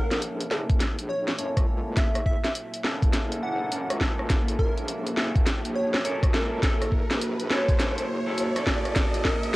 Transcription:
Already playing: A#3 C#4 E4 F#4 A4 A#4 E5 A5, riser
0.11 A#1, snare, closed hi-hat
0.22 closed hi-hat
0.40 closed hi-hat
0.51 F#1 A#3 C#4 E4 A4, snare
0.70 kick, closed hi-hat
0.80 snare, closed hi-hat
0.98 A#1, closed hi-hat
1.09 C#5
1.27 C#5, snare
1.38 F#2 A#3 C#4 E4 A4 C#5, closed hi-hat
1.57 C#2, kick, cross-stick, closed hi-hat
1.67 A#3 C#4 E4 A4
1.96 F#1 A#3 C#4 E4 A4 E5, kick, snare, closed hi-hat
2.15 cross-stick, closed hi-hat
2.26 E5, kick
2.44 E5, snare, closed hi-hat
2.55 closed hi-hat
2.74 closed hi-hat
2.84 A#3 C#4 E4 A4, snare
3.02 F#1, kick, closed hi-hat
3.13 snare, closed hi-hat
3.32 closed hi-hat
3.42 F#1 A#3 C#4 E4 A4 F#5
3.60 A#3 C#4 E4 A4
3.71 F#2 A#3 C#4 E4 A4, closed hi-hat
3.90 C#2, cross-stick, closed hi-hat
4.01 A#3 C#4 E4 A4, kick, snare
4.19 cross-stick
4.30 F#1 A#3 C#4 E4 A4, kick, snare, closed hi-hat
4.48 closed hi-hat
4.59 A#4, kick
4.78 A#1, closed hi-hat
4.88 closed hi-hat
5.07 closed hi-hat
5.17 F#1 A#3 C#4 E4 A4, snare
5.36 kick, closed hi-hat
5.47 snare, closed hi-hat
5.65 A#1, closed hi-hat
5.75 C#5
5.94 C#5, snare
6.05 F#2 A#3 C#4 E4 A4 C#5, closed hi-hat
6.23 C#2, kick, cross-stick, closed hi-hat
6.33 A#3 C#4 E4 A4 A#4, snare
6.63 F#1 A#3 C#4 E4 A4, kick, snare, closed hi-hat
6.82 cross-stick, closed hi-hat
6.92 kick
7.10 A#1, snare, closed hi-hat
7.21 closed hi-hat
7.40 closed hi-hat
7.50 E1 A#3 C#4 E4 A4 C#5, snare
7.69 kick, closed hi-hat
7.80 snare, closed hi-hat
7.98 closed hi-hat
8.08 F#1
8.27 A#3 C#4 E4 A4
8.38 closed hi-hat
8.55 A#3 C#4 E4 A4, cross-stick, closed hi-hat
8.67 F#1, kick, snare
8.85 cross-stick, closed hi-hat
8.96 F#1 A#3 C#4 E4 A4 F#5, kick, snare, closed hi-hat
9.14 closed hi-hat
9.25 A#4, kick, snare
9.43 A#1, closed hi-hat

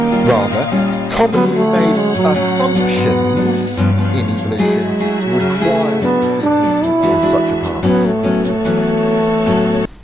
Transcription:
Already playing: D#3 A#3 C#4 D#5 F5 G5
0.12 G3 C#4 F4, shaker
0.31 shaker
0.51 A#2, shaker
0.71 G3 C#4 F4, shaker
0.92 shaker
1.12 shaker
1.33 D3 F#3 A3 B3 C#4 C#5 F#5, shaker
1.47 B3
1.54 A3, shaker
1.74 F#3 A3 C#4, shaker
1.94 G#3, shaker
2.14 A2 F#3, shaker
2.34 F#3 A3 C#4, shaker
2.55 shaker
2.75 F#3 B3 D4, shaker
2.96 G#2 B3 G#4, shaker
3.16 shaker
3.36 F#3 B3 D4
3.57 shaker
3.77 G2 F3 B3 C#4 G4 C#5 F5, shaker
3.98 F3 B3 C#4, shaker
4.17 shaker
4.37 shaker
4.58 F#3 G#3 A3 E4 F#4 G#4 E5, shaker
4.78 G#3, shaker
4.99 A3 E4 G#4, shaker
5.20 F#3, shaker
5.40 C#3, shaker
5.60 A3 E4 G#4, shaker
5.80 shaker
6.02 F#3 A3 B3 D4, shaker
6.21 B2 B3 A4 D5, shaker
6.42 D4, shaker
6.63 F#3 A3 D4
6.83 E4, shaker
7.02 E3 G#3 D4 F#4 G#4 E5, shaker
7.22 G#3 D4 F#4, shaker
7.64 shaker
7.83 A2 F#3 B3 C#4 F#4 A4 C#5, shaker
8.04 A3, shaker
8.23 F#3 B3 C#4
8.44 A3, shaker
8.65 E3 F#3 B3 C#4, shaker
8.84 shaker
9.25 shaker
9.46 A2 F#3 B3 C#4, shaker
9.66 shaker

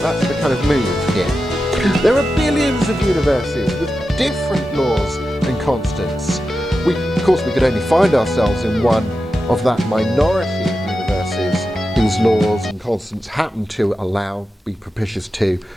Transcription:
Already playing: A1 A2 E3 B4 C#5 E5 A5 E6
0.00 A3 C#4 E4
0.19 E3 A3 C#4 E4 C#5, snare, open hi-hat, shaker
0.41 A2 E3 A3 C#4 E4 B4, open hi-hat, shaker
0.63 F#1 A2 E3 A3 C#4 E4 A4, kick, open hi-hat, shaker
0.85 A2 E3 A3 C#4 E4, open hi-hat, shaker
1.07 E3 A3 C#4 E4, snare, open hi-hat, shaker
1.27 E1 E2 B2 E3 G#3 B3 E4 G#4 B4 G#5 E6, kick, open hi-hat, shaker
1.49 E1 E2 B2 E3 G#3 B3 E4, open hi-hat, shaker
1.72 E3 G#3 B3 E4, open hi-hat, shaker
1.93 E3 G#3 B3 E4 F#5, snare, open hi-hat, shaker
2.15 E1 E2 B2 E3 G#3 B3 E4 E5, open hi-hat, shaker
2.37 E2 B2 E3 G#3 B3 E4 F#5, kick, open hi-hat, shaker
2.58 G#1 E2 B2 E3 G#3 B3 E4 F#5, open hi-hat, shaker
2.70 shaker
2.79 B1 E3 G#3 B3 E4 E5, snare, open hi-hat, shaker
3.01 C#2 E3 G#3 B3 E4 A4, kick, open hi-hat, shaker
3.14 shaker
3.23 D2 D3 A3 D4 F#4, kick, open hi-hat
3.44 D3 A3 D4 F#4 B4
3.65 D3 A3 D4 F#4, snare, open hi-hat
3.87 A3 D4 F#4 C#5
4.01 C#5
4.08 D2 D3 A3 D4 F#4 D5, kick, open hi-hat
4.30 A3 D4 F#4
4.53 D3 A3 D4 F#4, snare, open hi-hat
4.75 D2 A3 D4 F#4 A4
4.97 D2 D3 A3 D4 F#4, kick, open hi-hat
5.20 D3 A3 D4 F#4
5.41 D3 A3 D4 F#4, snare, open hi-hat
5.63 A3 D4 F#4
5.84 D2 D3 A3 D4 F#4, kick, open hi-hat
6.06 A3 D4 F#4, snare
6.27 D3 A3 D4 F#4, snare, open hi-hat
6.49 A3 D4 F#4 A#4
6.71 E2 B2 E3 G#3 B3 G#4, kick, open hi-hat
6.93 E3 G#3 B3 G#4 B4
7.15 E3 G#3 B3 G#4, snare, open hi-hat
7.37 E3 G#3 B3 G#4 C#5
7.59 E2 B2 E3 G#3 B3 G#4 B4, kick, open hi-hat
7.81 E3 G#3 B3 G#4
8.02 E3 G#3 B3 G#4, snare, open hi-hat
8.24 E2 E3 G#3 B3 G#4 B4
8.46 E2 B2 E3 G#3 B3 G#4, kick, open hi-hat
8.68 E3 G#3 B3 G#4
8.90 E3 G#3 B3 G#4, snare, open hi-hat
9.10 E3 G#3 B3 G#4
9.33 E2 B2 E3 G#3 B3 G#4, kick, open hi-hat
9.56 A#2 E3 G#3 B3 G#4, snare
9.77 G#2 E3 G#3 B3 G#4, snare, open hi-hat
9.99 F#2 E3 G#3 B3 G#4 C#5
10.20 F#2 F#3 A#3 C#4 G#4, kick, open hi-hat
10.42 F#3 A#3 C#4 G#4 E5
10.63 F#3 A#3 C#4 G#4, snare, open hi-hat
10.87 A#3 C#4 G#4 F#5
11.08 F#2 F#3 A#3 C#4 G#4, kick, open hi-hat
11.31 A#3 C#4 G#4 D#5
11.52 F#3 A#3 C#4 G#4, snare, open hi-hat
11.74 F#2 A#3 C#4 G#4 E5
11.96 F#2 F#3 A#3 C#4 G#4 F#5, kick, open hi-hat
12.18 F#3 A#3 C#4 G#4
12.40 F#3 A#3 C#4 G#4, snare, open hi-hat
12.62 A#3 C#4 G#4 D#5

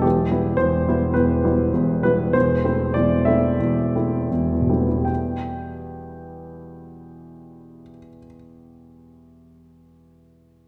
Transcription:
0.02 E1 E2 G4
0.31 G3 B3 E4
0.57 E1 E2 C5
0.87 G3 B3 E4
1.14 E1 E2 B4
1.44 G3 B3 E4
1.73 E1 E2
2.03 G3 B3 E4 B4
2.33 E1 E2 C5
2.64 A3 C4 E4
2.94 E1 E2 D5
3.25 A3 C4 E4 E5
3.59 E1 E2
3.95 A3 C4 E4
4.31 E1 E2
4.52 E2
4.61 B2
4.69 G3 A3 C4 E4
4.79 B3
4.89 E4
4.97 G4
5.05 G5

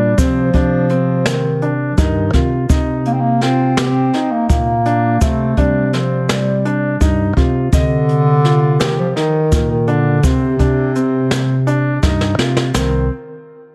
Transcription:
Already playing: A#2 G3 D4
0.18 C3 F3 C4, kick, closed hi-hat, shaker
0.54 C3 D4, kick, closed hi-hat
0.89 C4, closed hi-hat
1.26 D#3, snare, closed hi-hat, shaker
1.62 D4, closed hi-hat
1.91 F3
1.98 G2 D#3 D#4, kick, snare, closed hi-hat, shaker
2.33 C3 F4, kick, snare, closed hi-hat, shaker
2.69 C3 D#4, kick, closed hi-hat, shaker
3.05 A#3, closed hi-hat
3.13 C4
3.20 A#3
3.41 C4 F4, snare, closed hi-hat
3.77 C4 G4, snare, closed hi-hat, shaker
4.13 D#4, snare, closed hi-hat
4.31 A#3
4.49 A#2 A#3, kick, closed hi-hat, shaker
4.86 D4, closed hi-hat
5.21 C3 A3 C4, kick, closed hi-hat, shaker
5.57 C3 G3 D4, kick, closed hi-hat
5.93 F3 C4, snare, closed hi-hat
6.29 G3, snare, closed hi-hat, shaker
6.65 D4, closed hi-hat
7.01 G2 D#4, kick, closed hi-hat, shaker
7.37 C3 F4, kick, closed hi-hat
7.72 C3 D3 D#5, kick, closed hi-hat, shaker
8.09 closed hi-hat
8.45 F4, snare, closed hi-hat
8.80 D#3 G4, snare, closed hi-hat, shaker
8.99 F3
9.09 F3
9.16 D#3 D#4, snare, closed hi-hat
9.52 A#2, kick, snare, closed hi-hat, shaker
9.71 D#3
9.87 D3 D4, closed hi-hat
10.23 C3 C4, kick, closed hi-hat, shaker
10.59 C3 D4, kick, closed hi-hat, shaker
10.95 C4, closed hi-hat, shaker
11.31 snare, closed hi-hat, shaker
11.67 D4, closed hi-hat, shaker
12.03 G2 D#4, kick, snare, shaker
12.21 snare
12.38 C3 F4, snare
12.57 snare
12.74 C2 D#3 C4, snare, splash, shaker

